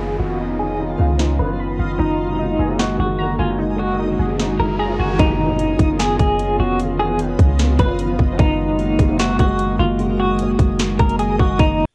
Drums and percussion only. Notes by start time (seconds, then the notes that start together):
1.19 snare
2.79 snare
4.39 snare
5.19 kick, closed hi-hat
5.59 closed hi-hat
5.79 kick, closed hi-hat
5.99 snare, closed hi-hat
6.19 kick, closed hi-hat
6.39 closed hi-hat
6.79 closed hi-hat
7.19 closed hi-hat
7.39 kick, closed hi-hat
7.59 snare, closed hi-hat
7.79 kick, closed hi-hat
7.99 closed hi-hat
8.19 kick
8.39 kick, closed hi-hat
8.79 closed hi-hat
8.99 kick, closed hi-hat
9.19 snare, closed hi-hat
9.39 kick, closed hi-hat
9.59 closed hi-hat
9.99 closed hi-hat
10.39 closed hi-hat
10.59 kick, closed hi-hat
10.79 snare, closed hi-hat
10.99 kick, closed hi-hat
11.09 closed hi-hat
11.19 closed hi-hat
11.39 kick
11.59 kick, closed hi-hat